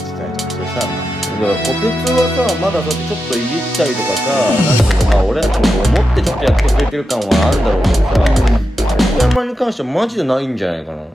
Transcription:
0.00 1.42 F#2 medium
0.00 1.42 C#3 medium
0.00 1.42 A3 medium
0.00 3.08 F#4 medium
0.00 riser medium
0.39 closed hi-hat medium
0.50 closed hi-hat soft
0.60 1.36 A3 medium
0.60 1.36 A4 medium
0.81 closed hi-hat medium
1.23 closed hi-hat medium
1.44 3.10 E2 medium
1.44 3.10 E3 medium
1.44 3.10 B3 medium
1.44 1.99 E4 medium
1.44 1.99 E5 loud
1.65 closed hi-hat medium
2.07 2.62 E4 medium
2.07 2.62 E5 loud
2.07 closed hi-hat medium
2.18 closed hi-hat soft
2.49 closed hi-hat medium
2.91 closed hi-hat medium
3.12 4.78 B2 medium
3.12 4.78 B3 medium
3.12 4.78 D#4 medium
3.12 4.78 F#4 medium
3.33 closed hi-hat medium
3.75 closed hi-hat medium
3.86 closed hi-hat soft
3.96 4.38 A4 medium
3.96 4.38 A5 loud
3.96 reverse cymbal medium
4.17 closed hi-hat medium
4.49 high tom medium
4.59 mid tom medium
4.70 mid tom medium
4.80 5.20 G#1 loud
4.80 9.36 G#3 medium
4.80 9.36 B3 medium
4.80 9.36 D#4 medium
4.80 kick loud
4.80 crash loud
4.91 finger snap medium
5.01 kick loud
5.01 closed hi-hat medium
5.12 finger snap medium
5.42 5.83 G#1 loud
5.42 closed hi-hat medium
5.54 closed hi-hat soft
5.64 snare loud
5.85 6.25 B1 loud
5.85 closed hi-hat medium
5.96 finger snap medium
6.17 kick medium
6.26 6.46 G#1 loud
6.26 closed hi-hat medium
6.47 6.88 G#1 loud
6.47 kick loud
6.59 finger snap medium
6.68 closed hi-hat medium
6.80 finger snap soft
7.10 closed hi-hat medium
7.22 closed hi-hat soft
7.31 7.51 D#2 loud
7.31 snare loud
7.43 finger snap medium
7.52 8.14 F#1 loud
7.52 closed hi-hat medium
7.84 kick loud
7.84 snare soft
7.94 closed hi-hat medium
8.15 8.56 G#1 loud
8.15 kick loud
8.26 finger snap medium
8.36 kick loud
8.36 closed hi-hat medium
8.47 finger snap medium
8.78 9.19 G#1 loud
8.78 closed hi-hat medium
8.89 closed hi-hat soft
8.99 snare loud
9.20 9.36 B1 loud
9.20 closed hi-hat medium
9.31 finger snap medium

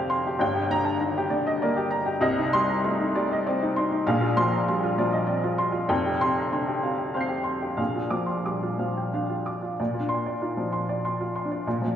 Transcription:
0.00 0.36 F1 medium
0.00 0.36 F2 medium
0.00 0.43 C3 medium
0.00 0.43 D3 medium
0.00 0.29 C4 medium
0.00 0.27 G4 medium
0.00 0.43 F5 medium
0.00 0.41 G5 medium
0.00 0.42 A#5 medium
0.00 0.10 C6 medium
0.10 0.34 C6 medium
0.27 0.41 G4 medium
0.39 2.18 G1 medium
0.39 2.19 G2 medium
0.39 0.65 G5 medium
0.55 0.79 G4 medium
0.70 1.19 D3 medium
0.70 0.95 A#5 medium
0.85 1.00 A5 medium
1.00 1.31 D#3 soft
1.00 1.25 A#5 medium
1.17 1.41 G4 medium
1.30 1.79 D3 medium
1.30 1.55 D5 medium
1.47 1.62 D#5 medium
1.62 2.11 A#3 medium
1.62 1.86 D5 medium
1.77 2.01 G4 medium
1.91 2.16 A#5 medium
2.06 2.22 G4 medium
2.21 4.00 C2 medium
2.21 4.01 C3 medium
2.21 2.46 D#5 medium
2.38 2.62 D#4 medium
2.53 3.02 G3 medium
2.53 2.77 C6 loud
2.69 2.84 A#5 medium
2.84 3.14 A3 medium
2.84 3.08 C6 medium
3.00 3.24 D#4 medium
3.15 3.64 G3 medium
3.15 3.39 D5 medium
3.32 3.46 D#5 medium
3.47 3.95 C4 medium
3.47 3.70 D5 medium
3.62 3.76 D#4 medium
3.76 3.90 D#4 medium
3.76 4.00 C6 medium
3.92 4.06 D#4 medium
4.06 5.86 A#1 medium
4.06 5.87 A#2 medium
4.06 4.30 F5 medium
4.21 4.45 F4 medium
4.37 4.85 F3 medium
4.37 4.61 C6 medium
4.52 4.67 A#5 medium
4.68 4.98 G3 medium
4.68 4.92 C6 medium
4.84 5.07 F4 medium
4.98 5.47 F3 medium
4.98 5.22 D5 medium
5.13 5.28 D#5 medium
5.27 5.77 C4 medium
5.27 5.52 D5 medium
5.44 5.68 F4 medium
5.58 5.83 C6 medium
5.72 5.89 F4 medium
5.88 7.74 F1 medium
5.88 7.74 F2 medium
5.88 6.14 G5 medium
6.06 6.30 G4 medium
6.21 6.71 C3 medium
6.21 6.46 C6 medium
6.37 6.52 A#5 soft
6.52 6.83 D3 soft
6.52 6.77 C6 medium
6.68 6.92 G4 medium
6.83 7.33 C3 soft
6.83 7.08 F5 medium
6.98 7.14 G5 soft
7.14 7.66 C4 soft
7.14 7.39 F5 medium
7.14 7.42 C6 soft
7.14 7.76 G6 soft
7.21 7.78 C7 soft
7.28 7.55 G4 medium
7.44 7.71 C6 medium
7.62 7.78 G4 soft
7.77 9.74 A#1 medium
7.77 9.74 A#2 medium
7.77 8.05 F5 medium
7.95 8.22 F4 soft
8.10 8.65 F3 soft
8.10 8.38 D6 medium
8.26 8.44 C6 soft
8.45 8.79 G3 soft
8.45 8.73 D6 soft
8.63 8.90 F4 soft
8.78 9.32 F3 soft
8.78 9.06 F5 soft
8.97 9.13 G5 soft
9.13 9.66 D4 soft
9.13 9.40 F5 soft
9.30 9.56 F4 soft
9.46 9.72 D6 soft
9.62 9.79 F4 soft
9.80 11.62 A#2 medium
9.80 10.05 D5 medium
9.94 10.20 F4 soft
10.00 10.34 D4 soft
10.09 10.35 C6 medium
10.26 10.51 D5 soft
10.41 10.62 D#4 soft
10.41 10.67 F4 soft
10.57 10.82 F3 soft
10.73 10.98 C6 soft
10.89 11.14 D5 soft
11.05 11.29 C6 medium
11.21 11.45 F4 soft
11.36 11.60 C6 soft
11.45 11.77 D4 soft
11.52 11.75 D5 soft
11.67 11.96 A#2 medium
11.67 11.91 F4 soft
11.82 11.85 F3 soft
11.87 11.96 F3 soft

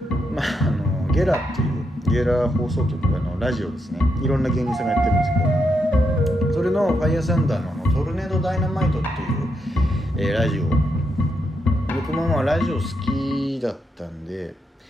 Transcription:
0.01 taiko high medium
0.11 taiko medium
0.11 taiko low-mid medium
0.11 taiko mid medium
0.11 taiko high medium
0.11 high woodblock soft
0.50 taiko high medium
0.60 taiko low-mid medium
0.60 taiko mid medium
0.60 taiko high medium
0.60 high woodblock soft
0.85 taiko low-mid medium
0.85 taiko mid medium
0.85 high woodblock soft
1.00 taiko high medium
1.09 taiko medium
1.09 taiko low-mid medium
1.09 taiko mid medium
1.09 taiko high medium
1.09 high woodblock soft
1.34 taiko rim medium
1.49 taiko high soft
1.58 taiko low-mid medium
1.58 taiko mid medium
1.58 taiko high medium
1.58 high woodblock soft
1.73 taiko high soft
1.97 taiko high soft
2.06 taiko medium
2.06 taiko low-mid medium
2.06 taiko mid medium
2.06 taiko high medium
2.06 high woodblock soft
2.31 taiko low-mid medium
2.31 taiko mid medium
2.45 taiko low-mid medium
2.45 taiko mid medium
2.45 taiko high medium
2.55 taiko low-mid medium
2.55 taiko mid medium
2.55 taiko high medium
2.55 high woodblock soft
2.70 taiko low-mid medium
2.70 taiko mid medium
2.79 taiko low-mid medium
2.79 taiko mid medium
2.79 high woodblock soft
2.94 taiko high soft
3.03 taiko medium
3.03 taiko low-mid medium
3.03 taiko mid medium
3.03 taiko high medium
3.03 high woodblock soft
3.42 taiko low-mid medium
3.42 taiko mid medium
3.42 taiko high medium
3.52 taiko high medium
3.52 high woodblock soft
3.67 taiko high medium
3.91 taiko high medium
4.00 taiko medium
4.00 taiko low-mid medium
4.00 taiko mid medium
4.00 taiko high medium
4.00 high woodblock medium
4.15 taiko low-mid medium
4.15 taiko mid medium
4.25 taiko low-mid medium
4.25 taiko mid medium
4.39 taiko high medium
4.48 taiko low-mid medium
4.48 taiko mid medium
4.48 taiko high medium
4.48 high woodblock soft
4.66 4.74 G#5 medium
4.72 5.47 F5 medium
4.72 high woodblock soft
4.87 taiko high medium
4.96 taiko medium
4.96 taiko high medium
4.96 high woodblock soft
5.11 taiko low-mid medium
5.11 taiko mid medium
5.35 taiko low-mid medium
5.35 taiko mid medium
5.35 taiko high medium
5.44 5.94 D#5 medium
5.44 taiko low-mid medium
5.44 taiko mid medium
5.44 taiko high medium
5.44 high woodblock soft
5.59 taiko high medium
5.83 taiko high medium
5.92 6.19 C5 medium
5.92 taiko loud
5.92 taiko low-mid medium
5.92 taiko mid medium
5.92 taiko high medium
5.92 high woodblock soft
6.07 taiko low-mid medium
6.07 taiko mid medium
6.17 6.89 A#4 medium
6.17 taiko low-mid medium
6.17 taiko mid medium
6.32 taiko high medium
6.41 taiko low-mid medium
6.41 taiko mid medium
6.41 taiko high medium
6.41 high woodblock soft
6.66 high woodblock soft
6.80 taiko high medium
6.89 taiko medium
6.89 taiko high medium
6.89 high woodblock soft
7.04 taiko low-mid medium
7.04 taiko mid medium
7.27 taiko low-mid medium
7.27 taiko mid medium
7.27 taiko high soft
7.37 taiko low-mid medium
7.37 taiko mid medium
7.37 taiko high medium
7.37 high woodblock soft
7.51 taiko high soft
7.75 taiko high soft
7.85 taiko medium
7.85 taiko low-mid medium
7.85 taiko mid medium
7.85 taiko high medium
7.85 high woodblock medium
8.23 taiko high soft
8.33 taiko low-mid medium
8.33 taiko mid medium
8.33 taiko high medium
8.33 high woodblock soft
8.57 taiko low-mid medium
8.57 taiko mid medium
8.57 high woodblock soft
8.72 taiko high soft
8.81 taiko medium
8.81 taiko low-mid medium
8.81 taiko mid medium
8.81 taiko high medium
8.81 high woodblock medium
9.05 taiko rim medium
9.06 taiko rim medium
9.19 taiko high soft
9.28 taiko low-mid medium
9.28 taiko mid medium
9.28 taiko high medium
9.28 high woodblock soft
9.43 taiko high soft
9.66 taiko high soft
9.76 taiko medium
9.76 taiko low-mid medium
9.76 taiko mid medium
9.76 taiko high medium
9.76 high woodblock medium
9.90 taiko low-mid medium
9.90 taiko mid medium
10.14 taiko low-mid medium
10.14 taiko mid medium
10.14 taiko high soft
10.23 taiko low-mid medium
10.23 taiko mid medium
10.23 taiko high medium
10.23 high woodblock soft
10.38 taiko low-mid medium
10.38 taiko mid medium
10.48 taiko low-mid medium
10.48 taiko mid medium
10.48 high woodblock soft
10.62 taiko low-mid medium
10.62 taiko mid medium
10.62 taiko high soft
10.71 taiko medium
10.71 taiko low-mid medium
10.71 taiko mid medium
10.71 taiko high medium
10.71 high woodblock medium
10.95 taiko low-mid medium
10.95 taiko mid medium
11.10 taiko high soft
11.18 taiko low-mid medium
11.18 taiko mid medium
11.18 taiko high medium
11.18 high woodblock soft
11.43 taiko low-mid medium
11.43 taiko mid medium
11.57 taiko high soft
11.66 taiko loud
11.66 taiko low-mid loud
11.66 taiko high medium
11.66 high woodblock soft
11.80 taiko high soft
11.89 taiko rim medium
11.89 taiko high medium
11.89 high woodblock soft
12.04 taiko high soft
12.04 high woodblock soft
12.13 taiko high medium
12.13 high woodblock medium
12.27 taiko low-mid loud
12.27 taiko high soft
12.37 taiko high medium
12.37 high woodblock soft
12.51 taiko low-mid medium
12.51 taiko high soft
12.51 high woodblock soft
12.61 taiko low-mid medium
12.61 taiko high medium
12.61 high woodblock medium
12.75 taiko low-mid medium
12.75 taiko high soft
12.84 taiko low-mid medium
12.84 taiko high medium
12.84 high woodblock soft
12.99 taiko low-mid medium
12.99 taiko high soft
12.99 high woodblock soft
13.07 taiko low-mid loud
13.07 taiko high medium
13.07 high woodblock medium
13.31 taiko high medium
13.31 high woodblock soft

